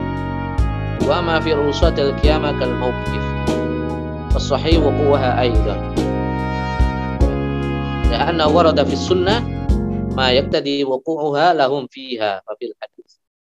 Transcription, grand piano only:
0.00 0.83 A#3 medium
0.00 0.84 C#4 medium
0.00 0.84 D#4 medium
0.00 0.84 F#4 medium
0.00 0.85 C#5 medium
0.97 2.07 A#3 medium
0.97 2.08 E4 medium
0.97 2.08 F#4 medium
0.97 2.08 G#4 medium
0.97 2.09 D#5 medium
2.23 3.44 B2 medium
2.23 3.32 B3 medium
2.23 3.32 D#4 medium
2.23 3.32 F#4 medium
2.23 3.33 G#4 medium
2.23 3.33 D#5 medium
3.47 4.56 B3 medium
3.47 4.56 D#4 medium
3.47 4.56 F#4 medium
3.47 4.57 G#4 medium
3.47 4.57 D#5 medium
3.90 4.69 G#5 medium
4.71 5.93 G#2 medium
4.71 5.80 C4 medium
4.71 5.80 D#4 medium
4.71 5.80 F#4 medium
4.71 5.81 G#4 medium
4.71 4.80 D5 medium
4.81 5.85 D#5 medium
5.95 7.04 C4 medium
5.95 7.04 D#4 medium
5.95 7.04 F#4 medium
5.95 7.05 G#4 medium
5.95 6.04 A#4 medium
6.05 7.09 C5 medium
7.19 8.41 C#3 medium
7.19 8.28 B3 medium
7.19 8.28 C#4 medium
7.19 8.29 F4 medium
7.19 8.29 G#4 medium
7.19 8.29 C#5 medium
8.43 9.52 B3 medium
8.43 9.52 C#4 medium
8.43 8.51 D#4 medium
8.43 9.53 G#4 medium
8.43 9.53 A#4 medium
8.51 9.56 F4 medium
8.86 9.25 F5 medium
9.27 9.66 G#5 medium
9.69 10.24 G#3 soft
9.69 10.25 A#3 soft
9.69 10.24 F4 soft

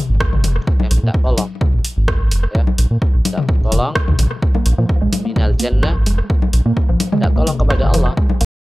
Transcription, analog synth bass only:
0.09 0.45 G#1 medium
0.44 0.59 F1 medium
0.91 0.99 A#1 loud
1.03 1.10 A#2 medium
1.27 1.34 A#1 medium
1.73 1.80 A#1 medium
1.97 2.33 G#1 medium
2.31 2.47 F1 medium
2.78 2.86 A#1 loud
2.91 2.98 A#2 medium
3.14 3.21 A#1 medium
3.61 3.68 A#1 medium
3.72 3.80 F1 loud
4.08 4.15 D#2 medium
4.19 4.27 A#1 medium
4.66 4.74 A#1 loud
4.78 4.85 A#2 medium
5.01 5.09 A#1 medium
5.48 5.55 A#1 medium
5.72 6.08 G#1 medium
6.06 6.22 F1 medium
6.53 6.61 A#1 loud
6.66 6.73 A#2 medium
6.89 6.96 A#1 medium
7.36 7.43 A#1 medium
7.59 7.95 G#1 medium
7.94 8.09 F1 medium
8.41 8.45 A#1 loud

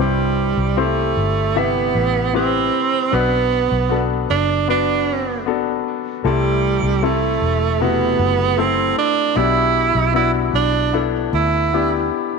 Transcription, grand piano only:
0.00 1.13 G2 soft
0.00 0.73 C4 medium
0.00 0.73 E4 soft
0.00 0.73 G4 soft
0.00 0.74 C5 medium
0.77 1.52 C4 soft
0.77 1.52 E4 soft
0.77 1.52 G4 soft
0.77 1.52 C5 medium
1.55 2.30 C3 soft
1.55 2.30 E4 soft
1.55 2.30 G4 soft
1.55 2.31 E5 medium
2.34 3.08 C4 medium
2.34 3.08 E4 soft
2.34 3.09 G4 soft
2.34 3.09 B4 medium
3.12 3.86 B3 medium
3.12 3.87 D4 soft
3.12 3.87 F#4 soft
3.12 3.87 B4 medium
3.89 4.64 B3 medium
3.89 4.65 D4 soft
3.89 4.65 F#4 soft
3.89 4.65 A4 medium
4.68 5.42 B3 medium
4.68 5.43 D4 soft
4.68 5.43 F#4 soft
4.68 5.43 B4 medium
5.46 6.20 B3 medium
5.46 6.20 D4 soft
5.46 6.21 F#4 soft
5.46 6.21 A4 medium
6.24 7.37 C3 soft
6.24 6.98 A3 medium
6.24 6.99 C4 medium
6.24 6.99 E4 soft
6.24 6.99 A4 medium
7.02 7.76 A3 medium
7.02 7.76 C4 medium
7.02 7.77 E4 medium
7.02 7.77 A4 medium
7.80 8.54 C3 soft
7.80 8.54 A3 medium
7.80 8.54 E4 soft
7.80 8.55 F#4 medium
8.57 9.32 A3 medium
8.57 9.32 C4 soft
8.57 9.32 E4 medium
8.57 9.32 A4 medium
9.35 10.50 B2 soft
9.35 10.10 B3 medium
9.35 10.10 D4 medium
9.35 10.11 E4 soft
9.35 10.11 G4 medium
10.14 10.89 B3 medium
10.14 10.89 D4 soft
10.14 10.89 E4 soft
10.14 10.90 F#4 medium
10.93 11.69 B3 medium
10.93 11.69 D4 soft
10.93 11.70 E4 soft
10.93 11.70 A4 medium
11.73 12.39 B3 medium
11.73 12.39 D4 soft
11.73 12.39 E4 soft
11.73 12.39 G4 medium

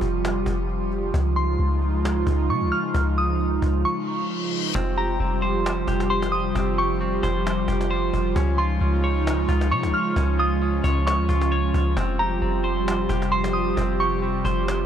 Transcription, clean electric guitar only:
4.75 5.19 C4 medium
4.98 5.87 G4 medium
5.20 6.54 C4 medium
5.42 6.09 C5 loud
5.88 6.77 G4 medium
6.10 7.22 C5 loud
6.55 6.99 C4 medium
6.78 7.67 G4 medium
7.00 8.35 C4 medium
7.23 7.89 C5 loud
7.68 8.36 G4 medium
7.91 8.36 C5 loud
8.36 8.80 C#4 medium
8.59 9.48 F4 medium
8.81 10.15 C#4 medium
9.04 9.71 C#5 medium
9.49 10.38 F4 medium
9.72 10.83 C#5 loud
10.17 10.60 C#4 medium
10.39 11.28 F4 medium
10.62 11.96 C#4 medium
10.84 11.51 C#5 loud
11.29 11.97 F4 medium
11.52 11.97 C#5 loud
11.97 12.41 C4 medium
12.19 13.09 G4 medium
12.42 13.76 C4 medium
12.64 13.31 C5 loud
13.10 13.99 G4 medium
13.32 14.44 C5 medium
13.77 14.21 C4 medium
14.00 14.86 G4 medium
14.22 14.86 C4 medium
14.45 14.86 C5 loud

